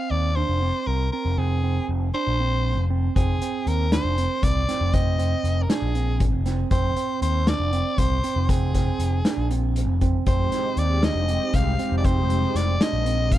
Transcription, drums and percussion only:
3.16 kick medium
3.16 closed hi-hat medium
3.42 closed hi-hat medium
3.67 closed hi-hat soft
3.92 snare loud
3.92 closed hi-hat medium
4.18 closed hi-hat medium
4.43 kick loud
4.43 closed hi-hat medium
4.69 snare soft
4.69 closed hi-hat medium
4.94 kick medium
4.94 closed hi-hat medium
5.19 closed hi-hat medium
5.45 closed hi-hat soft
5.70 snare medium
5.70 closed hi-hat medium
5.95 closed hi-hat soft
6.20 kick loud
6.20 closed hi-hat medium
6.46 snare soft
6.46 closed hi-hat soft
6.71 kick loud
6.71 closed hi-hat medium
6.96 closed hi-hat soft
7.22 closed hi-hat medium
7.47 snare loud
7.47 closed hi-hat medium
7.73 closed hi-hat medium
7.98 kick medium
7.98 closed hi-hat medium
8.24 closed hi-hat medium
8.49 kick medium
8.49 closed hi-hat medium
8.74 kick medium
8.74 snare soft
8.74 closed hi-hat medium
9.00 closed hi-hat medium
9.25 snare medium
9.25 closed hi-hat medium
9.51 closed hi-hat medium
9.76 closed hi-hat medium
10.01 kick medium
10.01 closed hi-hat soft
10.26 kick loud
10.26 closed hi-hat medium
10.52 snare soft
10.52 closed hi-hat medium
10.77 closed hi-hat soft
11.03 snare medium
11.03 closed hi-hat medium
11.28 closed hi-hat soft
11.54 kick medium
11.54 closed hi-hat medium
11.79 closed hi-hat soft
12.04 kick medium
12.04 closed hi-hat medium
12.30 closed hi-hat medium
12.56 snare soft
12.56 closed hi-hat medium
12.81 snare loud
12.81 closed hi-hat medium
13.06 closed hi-hat medium
13.31 kick loud
13.31 closed hi-hat medium

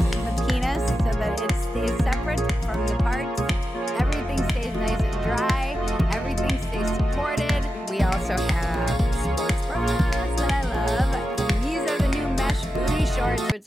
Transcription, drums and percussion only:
0.00 high conga loud
0.13 finger snap medium
0.13 closed hi-hat soft
0.37 closed hi-hat medium
0.37 muted conga soft
0.37 high conga medium
0.50 finger snap loud
0.50 kick loud
0.62 closed hi-hat soft
0.62 high conga medium
0.75 muted conga medium
0.88 closed hi-hat medium
0.88 low conga medium
0.99 kick loud
1.12 closed hi-hat soft
1.12 muted conga soft
1.25 high conga medium
1.38 closed hi-hat medium
1.49 finger snap loud
1.49 kick loud
1.49 muted conga soft
1.63 closed hi-hat soft
1.88 closed hi-hat medium
1.99 kick loud
1.99 muted conga medium
1.99 high conga loud
2.13 finger snap medium
2.13 closed hi-hat soft
2.38 closed hi-hat medium
2.38 muted conga soft
2.49 finger snap loud
2.49 kick loud
2.62 closed hi-hat soft
2.62 high conga medium
2.74 muted conga medium
2.88 closed hi-hat medium
2.99 kick loud
3.13 closed hi-hat soft
3.13 muted conga soft
3.37 closed hi-hat medium
3.37 low conga medium
3.49 finger snap loud
3.49 kick loud
3.49 muted conga soft
3.62 closed hi-hat soft
3.88 closed hi-hat medium
3.99 kick loud
3.99 muted conga medium
3.99 high conga loud
4.13 finger snap medium
4.13 closed hi-hat soft
4.37 closed hi-hat medium
4.37 muted conga soft
4.37 high conga medium
4.49 finger snap loud
4.49 kick loud
4.63 closed hi-hat soft
4.63 high conga medium
4.75 muted conga soft
4.88 closed hi-hat medium
4.88 low conga medium
4.99 kick loud
5.12 closed hi-hat soft
5.12 muted conga soft
5.24 high conga medium
5.38 closed hi-hat medium
5.49 finger snap loud
5.49 kick loud
5.49 muted conga soft
5.62 closed hi-hat soft
5.88 closed hi-hat soft
5.99 kick loud
5.99 muted conga soft
5.99 high conga loud
6.13 finger snap medium
6.13 closed hi-hat soft
6.38 closed hi-hat medium
6.38 muted conga soft
6.49 finger snap loud
6.49 kick loud
6.62 closed hi-hat soft
6.62 high conga medium
6.74 muted conga soft
6.87 closed hi-hat soft
6.99 kick loud
7.12 closed hi-hat soft
7.12 muted conga soft
7.37 closed hi-hat medium
7.37 low conga medium
7.49 finger snap loud
7.49 kick loud
7.49 muted conga soft
7.62 closed hi-hat soft
7.87 closed hi-hat soft
7.99 kick loud
7.99 tambourine medium
7.99 muted conga soft
7.99 high conga loud
8.12 finger snap medium
8.12 closed hi-hat soft
8.12 tambourine soft
8.37 closed hi-hat medium
8.37 tambourine medium
8.37 muted conga soft
8.37 high conga medium
8.49 finger snap loud
8.49 kick loud
8.49 tambourine medium
8.62 closed hi-hat soft
8.62 tambourine soft
8.62 high conga medium
8.74 muted conga soft
8.87 closed hi-hat medium
8.87 tambourine medium
8.87 low conga medium
8.99 kick loud
8.99 tambourine medium
9.12 closed hi-hat soft
9.12 tambourine soft
9.12 muted conga soft
9.24 high conga medium
9.37 closed hi-hat medium
9.37 tambourine medium
9.49 finger snap loud
9.49 kick loud
9.49 tambourine medium
9.49 muted conga soft
9.62 closed hi-hat soft
9.62 tambourine soft
9.88 closed hi-hat soft
9.88 tambourine medium
9.99 kick loud
9.99 tambourine medium
9.99 muted conga soft
9.99 high conga loud
10.13 finger snap medium
10.13 closed hi-hat soft
10.13 tambourine soft
10.37 closed hi-hat medium
10.37 tambourine medium
10.37 muted conga soft
10.49 finger snap loud
10.49 kick loud
10.49 tambourine medium
10.63 closed hi-hat soft
10.63 tambourine soft
10.63 high conga medium
10.74 muted conga soft
10.88 closed hi-hat medium
10.88 tambourine medium
10.99 kick loud
10.99 tambourine medium
11.13 closed hi-hat soft
11.13 tambourine soft
11.13 muted conga soft
11.37 closed hi-hat medium
11.37 tambourine medium
11.37 low conga medium
11.49 finger snap loud
11.49 kick loud
11.49 tambourine medium
11.49 muted conga soft
11.63 closed hi-hat soft
11.63 tambourine soft
11.88 closed hi-hat medium
11.88 tambourine medium
11.99 kick loud
11.99 tambourine medium
11.99 muted conga medium
11.99 high conga loud
12.13 finger snap medium
12.13 closed hi-hat soft
12.13 tambourine soft
12.37 closed hi-hat medium
12.37 tambourine medium
12.37 muted conga soft
12.37 high conga medium
12.49 finger snap medium
12.49 kick loud
12.63 closed hi-hat soft
12.63 tambourine soft
12.63 high conga medium
12.75 muted conga medium
12.87 closed hi-hat medium
12.87 tambourine medium
12.87 low conga medium
12.99 kick loud
12.99 tambourine medium
13.12 closed hi-hat soft
13.12 tambourine soft
13.12 muted conga soft
13.25 high conga medium
13.38 closed hi-hat medium
13.38 tambourine medium

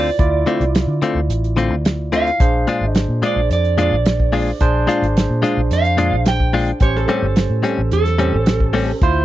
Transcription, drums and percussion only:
0.19 kick loud
0.19 closed hi-hat medium
0.47 closed hi-hat medium
0.61 closed hi-hat soft
0.75 snare loud
0.75 closed hi-hat medium
1.02 closed hi-hat medium
1.30 closed hi-hat medium
1.44 closed hi-hat soft
1.57 closed hi-hat medium
1.85 snare loud
1.85 closed hi-hat medium
2.12 closed hi-hat medium
2.27 closed hi-hat soft
2.40 kick loud
2.40 closed hi-hat medium
2.67 closed hi-hat medium
2.95 snare loud
2.95 closed hi-hat medium
3.23 closed hi-hat medium
3.51 closed hi-hat medium
3.65 closed hi-hat soft
3.78 closed hi-hat medium
4.06 snare loud
4.06 closed hi-hat medium
4.20 kick medium
4.33 open hi-hat medium
4.60 kick loud
4.60 closed hi-hat medium
4.89 closed hi-hat medium
5.03 closed hi-hat soft
5.17 snare loud
5.17 closed hi-hat medium
5.44 closed hi-hat medium
5.71 closed hi-hat medium
5.85 closed hi-hat soft
5.98 closed hi-hat medium
6.25 snare loud
6.25 closed hi-hat medium
6.40 kick medium
6.53 open hi-hat medium
6.67 closed hi-hat soft
6.80 kick loud
6.80 closed hi-hat medium
6.95 snare soft
7.08 closed hi-hat medium
7.36 snare loud
7.36 closed hi-hat medium
7.64 closed hi-hat medium
7.91 closed hi-hat medium
8.05 snare soft
8.05 closed hi-hat soft
8.19 closed hi-hat medium
8.46 snare loud
8.46 closed hi-hat medium
8.60 kick medium
8.74 open hi-hat medium
9.01 kick loud
9.01 closed hi-hat medium

